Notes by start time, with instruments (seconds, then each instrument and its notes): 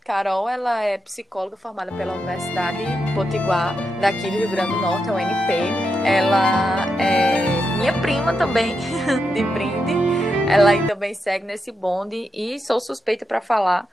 1.90 grand piano F2, cello A3, violin A4
2.06 grand piano F4
2.15 violin C5
2.22 grand piano C3
2.38 grand piano F4, violin F5
2.53 grand piano E4
2.70 grand piano F4
2.75 violin A5
2.85 grand piano D2, violin G5
3.00 grand piano F4
3.06 violin F5
3.16 grand piano A2
3.30 grand piano F4, violin E5
3.47 grand piano E4
3.61 grand piano F4
3.66 violin D5
3.77 grand piano A#2, cello A#3, violin D5
3.92 grand piano F4
4.02 violin F5
4.07 grand piano F3
4.22 cello G3, grand piano F4, violin A#5
4.38 grand piano E4
4.54 grand piano F4
4.59 violin D6
4.68 grand piano A2, cello F3, violin C6
4.85 grand piano F4
4.91 violin A5
5.01 grand piano A3
5.14 cello A3, grand piano F4, violin G5
5.31 grand piano E4
5.48 grand piano F4, violin F5
5.59 grand piano G2, cello A#3, violin D5
5.77 grand piano A#3
5.84 violin E5
5.93 grand piano E4 A#4
6.06 grand piano A2, cello C4, violin A5
6.23 grand piano A3
6.38 grand piano E4 C5
6.43 violin C6
6.53 grand piano F2, cello A3, violin C5
6.69 grand piano A3
6.77 violin D5
6.84 grand piano D4 D5
6.98 grand piano G2, cello A#3, violin G5
7.16 grand piano A#3
7.31 grand piano D4 D5, violin A#5
7.46 grand piano C2, cello F3, violin A5
7.64 grand piano A3
7.80 grand piano F4 C5, violin F5
7.94 grand piano C2, cello A#3, violin D5
8.06 violin E5
8.11 grand piano A#3
8.27 grand piano G4 C5
8.41 grand piano F2, cello A3, violin F5
8.60 grand piano F4
8.75 grand piano C3
8.89 cello C4, grand piano F4
9.07 grand piano E4
9.15 cello D4
9.23 grand piano F4
9.37 grand piano F2, viola A3, cello A3, violin C5
9.51 grand piano C3
9.61 grand piano A3, viola C4, cello C4
9.73 grand piano F4
9.84 grand piano F2, viola F4, cello F4, violin D5
9.96 grand piano C3
10.08 grand piano A3
10.20 grand piano F4, viola A4, cello A4
10.32 grand piano D2, viola G4, cello G4, violin E5
10.44 grand piano A2
10.54 grand piano A3, viola F4, cello F4
10.67 grand piano F4
10.78 grand piano D2, viola E4, cello E4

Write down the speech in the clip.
Carol, ela é psicóloga formada pela Universidade Potiguar, daqui do Rio Grande do Norte, é o UNP. Ela é minha prima também, de brinde. Ela aí também segue nesse bonde e sou suspeita para falar.